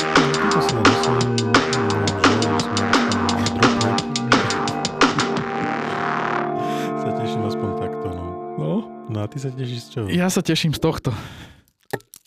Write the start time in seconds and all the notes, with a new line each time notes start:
Already playing: D#2 D#3 A#3 G4
0.17 snare, closed hi-hat
0.34 D#2, closed hi-hat
0.51 closed hi-hat
0.69 kick, closed hi-hat
0.86 D#2, snare, closed hi-hat
1.03 closed hi-hat
1.21 kick, closed hi-hat
1.38 closed hi-hat
1.55 D#2, snare, closed hi-hat
1.73 closed hi-hat
1.90 D#2, closed hi-hat
2.07 kick, closed hi-hat
2.25 snare, closed hi-hat
2.42 D#2, closed hi-hat
2.59 G1 D3 G4, kick, closed hi-hat
2.77 closed hi-hat
2.94 snare, closed hi-hat
3.11 G1, closed hi-hat
3.29 closed hi-hat
3.46 kick, closed hi-hat
3.63 G2, snare, closed hi-hat
3.81 closed hi-hat
3.98 kick, closed hi-hat
4.16 closed hi-hat
4.33 G2, snare, closed hi-hat
4.50 closed hi-hat
4.68 G1, closed hi-hat
4.85 kick, closed hi-hat
5.02 snare, closed hi-hat
5.11 kick
5.16 F#1
5.20 snare, closed hi-hat
5.37 D1 D3 A3 F4, kick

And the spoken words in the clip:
takže toto si ja nosím v mojom žiali, že som nedostal môj drop, hej. V mojom žiali. Sa teším aspoň takto, no. No, No a ty sa tešíš z čoho? ja sa teším z tohto.